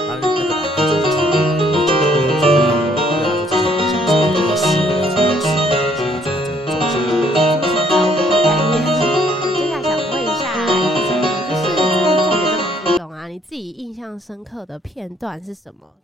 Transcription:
Already playing: D#3 G#4 D#5
0.23 F#4
0.36 F4
0.50 D#4
0.63 C#4
0.77 D#3 D#4 A#4
0.90 G#4
1.04 C#3 F#4
1.18 F4
1.32 D#3 F#4
1.59 G#4
1.73 F3 A#4
1.87 D#3 G4 C5
2.01 D3
2.15 C3
2.29 D#3
2.42 D3 F4 D5
2.56 B2
2.69 A#2
2.97 D3 A#4
3.10 D#3
3.24 F3
3.51 F#3 D#4 B4
3.65 C#4
3.78 B3 A#4
3.93 A#3
4.07 D#3 G#3 D#5
4.21 F#3
4.35 F3 A#3 C#5
4.49 G#3
4.62 D#3 F#3 D#5
4.89 C#3
5.03 F5
5.16 B2 G#3 D#5
5.29 C#5
5.44 D#3 B4
5.57 D#5
5.71 C#3 C#4 F5
5.98 B2
6.25 C#3 G#5
6.67 D#3
6.81 C#3 A#3 F#5
6.94 B2
7.08 A#2
7.22 C#3
7.35 D#3 D#4 F#5
7.63 F3 C#4 F5
7.76 D#5
7.90 F#3 D#4 C#5
8.03 B4
8.17 F3 C#5
8.31 F4 D#5
8.44 D#3 D#4 F#5
8.59 C#4
8.72 B3 G#5
8.86 D#4
9.01 C#3 F4 F5
9.14 F#4
9.28 G#4
9.42 F#4
9.55 F4
9.84 D#4
9.98 C#4
10.12 F4
10.26 D#4
10.40 C#4
10.54 A#3
10.67 F#3 F#4 D#5
10.81 D#3
10.95 C#3 F4
11.09 B2
11.23 C#3 F#4 C#5
11.50 D#3
11.64 F3 G#4
11.77 F#3 F#4 D#5
11.91 F4
12.04 D#4
12.18 F#4
12.31 G#3 F4 F5
12.45 D#4
12.58 C#4
12.86 F3 F4 C#5

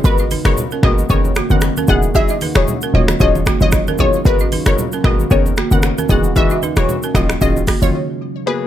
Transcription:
0.04 G#1 B2 G#3 A#3 B3 F#4 A#4 B4, kick, shaker
0.18 F#4 D#5, shaker
0.31 D#4 B4, open hi-hat, high conga, shaker
0.45 F#1 G#3 B3 F#4 A#4 C#5, finger snap, cross-stick, shaker
0.57 low conga, shaker
0.71 C#4 A#4, shaker
0.83 G#1 G#3 A#3 B3 F#4 A#4 D#5, finger snap, kick, cross-stick, low conga
0.98 high conga, shaker
1.09 F#1 D#3 B3 C#4 G#4 A#4 C#5, kick, shaker
1.25 high conga, shaker
1.35 A#3 F#4, finger snap, cross-stick, shaker
1.50 F#1 D#3 B3 C#4 A#4 F#5, high conga, shaker
1.61 finger snap, cross-stick, shaker
1.77 C#4 A#4, high conga, shaker
1.88 E1 D#3 F#3 G#3 B3 D#4 E4 F#4 G#4 F#5, kick, high conga, low conga, shaker
2.02 shaker
2.15 F#3 D#4 E4 G#4 E5, kick, shaker
2.28 F#4 D#5, shaker
2.41 D#4 B4, open hi-hat, high conga, shaker
2.55 E1 F#3 D#4 E4 G#4 C#5, finger snap, cross-stick, shaker
2.68 low conga, shaker
2.82 C#4 A#4, shaker
2.94 D#1 C#3 F#3 A#3 D#4 F4 F#4 C#5 D#5, low conga
3.08 finger snap, cross-stick, high conga, shaker
3.20 D#1 F#3 C#4 D#4 F4 G#4 C#5 D#5, kick, shaker
3.35 high conga, shaker
3.46 A#3 F#4, finger snap, kick, cross-stick, shaker
3.60 F#1 F#3 D#4 F4 C#5 D#5, high conga, shaker
3.72 finger snap, kick, cross-stick, shaker
3.87 C#4 A#4, high conga, shaker
3.98 F#3 B3 D#4 F4 G#4 C#5, kick, high conga, low conga, shaker
4.13 shaker
4.25 G#1 B2 G#3 A#3 B3 F#4 A#4 B4, kick, shaker
4.39 F#4 D#5, shaker
4.52 D#4 B4, open hi-hat, high conga, shaker
4.66 F#1 G#3 B3 F#4 A#4 C#5, finger snap, cross-stick, shaker
4.78 low conga, shaker
4.92 C#4 A#4, shaker
5.04 G#1 G#3 A#3 B3 F#4 A#4 D#5, finger snap, kick, cross-stick, low conga
5.20 high conga, shaker
5.30 F#1 D#3 B3 C#4 G#4 A#4 C#5, kick, shaker
5.46 high conga, shaker
5.57 A#3 F#4, finger snap, cross-stick, shaker
5.71 F#1 D#3 B3 C#4 A#4 F#5, high conga, shaker
5.82 finger snap, cross-stick, shaker
5.98 C#4 A#4, high conga, shaker
6.09 E1 D#3 E3 G#3 B3 D#4 F#4 G#4 F#5, kick, high conga, low conga, shaker
6.24 shaker
6.36 E3 G#3 D#4 F#4 E5, kick, shaker
6.50 F#4 D#5, shaker
6.63 D#4 B4, high conga, shaker
6.76 E1 E3 G#3 D#4 F#4 C#5, finger snap, cross-stick, shaker
6.89 low conga, shaker
7.03 C#4 A#4, shaker
7.14 D#1 C#3 D#3 F#3 A#3 C#4 F4 F#4 D#5, finger snap, kick, cross-stick, low conga, shaker
7.29 finger snap, cross-stick, high conga, shaker
7.41 D#1 D#3 F#3 C#4 F4 G#4 D#5, kick, shaker
7.57 high conga, shaker
7.67 A#3 F#4, finger snap, kick, cross-stick, open hi-hat, shaker
7.82 F#1 D#3 F#3 C#4 F4 C#5, high conga, shaker
8.46 F#3 A#3 B3 G#4 B4

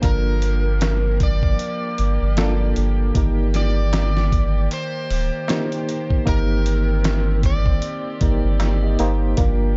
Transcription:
Already playing: F3 A#3 D4 F4 G4 A4
0.02 G1 A#3 D4 F4 A#4, kick, closed hi-hat
0.42 closed hi-hat
0.81 snare, closed hi-hat, darbuka tek
1.20 D5, kick, closed hi-hat
1.43 kick
1.59 closed hi-hat
1.98 G1, closed hi-hat
2.22 G1
2.37 A#3 D4 F4 A4, snare, closed hi-hat, darbuka tek
2.76 G1, closed hi-hat
3.14 G1 D#3 A#3 D#4 G4 A#4, kick, closed hi-hat
3.54 D5, snare, closed hi-hat
3.93 snare, closed hi-hat, darbuka tek
4.17 snare
4.32 kick, closed hi-hat
4.71 C5, closed hi-hat
5.11 D1, open hi-hat
5.48 A#3 D#4 G4 A#4, snare, closed hi-hat, darbuka tek
5.72 closed hi-hat
5.89 closed hi-hat
6.10 kick
6.25 G1 A#3 C4 D#4 G4 A#4, kick, closed hi-hat
6.66 closed hi-hat
7.04 snare, closed hi-hat, darbuka tek
7.43 D5, kick, closed hi-hat
7.66 kick
7.82 closed hi-hat
8.21 G1 A#3 D#4 G4 A#4, kick, closed hi-hat
8.44 G1
8.60 snare, closed hi-hat, darbuka tek
8.83 A#3 D#4 G4 D#5
8.99 G1 A#3 D#4 G4 C5, closed hi-hat
9.37 G1 F3 A#3 D4 F4 A#4, kick, closed hi-hat

